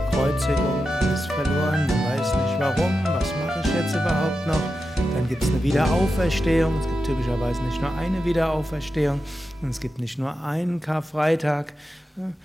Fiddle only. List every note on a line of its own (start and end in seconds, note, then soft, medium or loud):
0.13 0.40 A4 medium
0.42 0.83 B4 medium
0.85 1.26 D5 medium
1.30 1.44 B4 medium
1.46 1.72 D5 medium
1.74 1.88 E5 medium
1.90 2.16 F#5 medium
2.18 2.59 B4 medium
2.61 2.76 D5 medium
2.77 3.04 E5 medium
3.05 3.20 C5 medium
3.21 3.48 G#4 medium
3.49 3.64 D5 medium
3.65 3.92 E5 medium
3.93 5.37 D5 medium
5.85 9.85 E4 medium